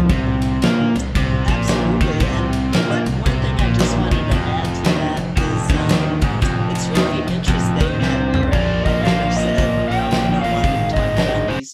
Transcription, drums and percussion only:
0.09 kick loud
0.09 ride medium
0.42 ride medium
0.62 snare loud
0.62 ride medium
0.96 ride medium
1.15 kick loud
1.15 ride medium
1.48 kick medium
1.48 ride medium
1.68 snare loud
1.68 ride medium
2.01 kick loud
2.01 ride medium
2.20 kick loud
2.20 ride medium
2.53 ride medium
2.73 snare loud
2.73 ride medium
3.06 ride medium
3.26 kick loud
3.26 ride medium
3.59 kick medium
3.59 ride medium
3.79 snare loud
3.79 ride medium
4.11 kick loud
4.11 ride medium
4.32 kick loud
4.32 ride medium
4.65 ride medium
4.85 snare loud
4.85 ride medium
5.17 ride medium
5.37 kick loud
5.37 ride medium
5.70 kick loud
5.70 ride medium
5.89 snare loud
5.89 ride loud
6.22 kick loud
6.22 ride medium
6.42 kick loud
6.42 ride medium
6.75 ride medium
6.95 snare loud
6.95 ride medium
7.28 ride medium
7.48 kick loud
7.48 ride medium
7.81 kick loud
7.81 ride medium
8.02 snare medium
8.34 mid tom medium
8.43 floor tom medium
8.53 kick loud
8.53 crash medium
8.86 kick medium
8.86 open hi-hat soft
9.05 snare medium
9.05 open hi-hat medium
9.38 open hi-hat soft
9.58 kick loud
9.58 open hi-hat medium
9.92 open hi-hat soft
10.11 snare loud
10.11 open hi-hat medium
10.44 open hi-hat soft
10.64 kick loud
10.64 open hi-hat medium
10.96 kick medium
10.96 open hi-hat medium
11.17 snare medium
11.17 open hi-hat medium
11.50 open hi-hat soft

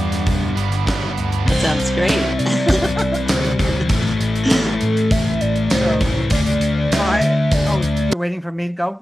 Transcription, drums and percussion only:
0.12 snare soft
0.12 closed hi-hat medium
0.27 kick loud
0.27 closed hi-hat medium
0.57 closed hi-hat medium
0.72 closed hi-hat medium
0.87 kick loud
0.87 snare loud
0.87 closed hi-hat medium
1.18 closed hi-hat medium
1.32 closed hi-hat medium
1.48 kick loud
1.48 crash loud
1.64 snare soft
1.64 closed hi-hat medium
1.80 closed hi-hat medium
2.08 snare loud
2.08 closed hi-hat loud
2.08 tambourine medium
2.39 closed hi-hat medium
2.69 kick loud
2.69 closed hi-hat loud
2.84 closed hi-hat medium
2.99 closed hi-hat medium
3.14 closed hi-hat soft
3.28 snare loud
3.28 closed hi-hat loud
3.28 tambourine medium
3.44 closed hi-hat soft
3.59 kick medium
3.59 closed hi-hat medium
3.89 kick loud
3.89 closed hi-hat loud
4.06 snare soft
4.21 closed hi-hat medium
4.35 closed hi-hat medium
4.50 snare loud
4.50 closed hi-hat loud
4.50 tambourine medium
4.81 closed hi-hat medium
4.97 closed hi-hat medium
5.11 kick loud
5.11 closed hi-hat loud
5.41 closed hi-hat medium
5.56 closed hi-hat soft
5.70 snare loud
5.70 closed hi-hat loud
5.70 tambourine medium
6.01 kick medium
6.01 closed hi-hat medium
6.30 kick loud
6.30 closed hi-hat loud
6.46 closed hi-hat medium
6.61 closed hi-hat medium
6.92 snare loud
6.92 closed hi-hat loud
6.92 tambourine loud
7.21 closed hi-hat medium
7.51 kick loud
7.51 closed hi-hat loud
7.66 closed hi-hat medium
7.82 closed hi-hat medium
7.97 closed hi-hat medium

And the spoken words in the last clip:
That sounds great. So well, I could. Oh, you're waiting for me to go.